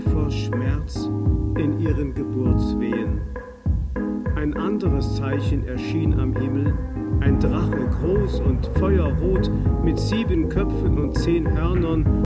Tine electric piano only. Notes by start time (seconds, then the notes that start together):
0.06 G#2 A#3 C#4 E4 G#4
0.95 G#2 A#3 C#4 D#4 G4
1.56 G#2 A#3 C#4 D#4 G4
2.16 G#2 A#3 C#4 D#4 G4
2.46 G#3 B3 D#4 G#4
3.96 G#3 B3 D#4 G#4
4.55 G#3 B3 D#4 G#4
4.86 G#2 A#3 C#4 E4 G#4
5.75 G#2 A#3 C#4 D#4 G4
6.36 G#2 A#3 C#4 D#4 G4
6.96 G#2 A#3 C#4 D#4 G4
7.26 G#3 B3 D#4 G#4
8.76 G#3 B3 D#4 G#4
9.35 G#3 B3 D#4 G#4
9.65 A#3 C#4 E4 G#4
10.55 A#3 C#4 D#4 G4
11.15 A#3 C#4 D#4 G4
11.76 A#3 C#4 D#4 G4
12.06 G#3 B3 D#4 G#4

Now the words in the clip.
vor Schmerz in ihren Geburtswehen. Ein anderes Zeichen erschien am Himmel, ein Drache, groß und feuerrot, mit sieben Köpfen und zehn Hörnern